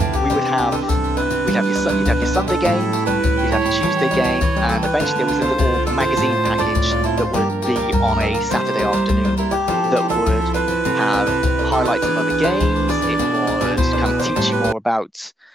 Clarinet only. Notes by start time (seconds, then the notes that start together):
0.31 D4
2.65 E4
4.92 E4
4.99 D4
5.58 F4
7.26 C5
7.34 A#4
8.52 G4
9.68 E4
12.02 D4
13.78 E4
14.36 G4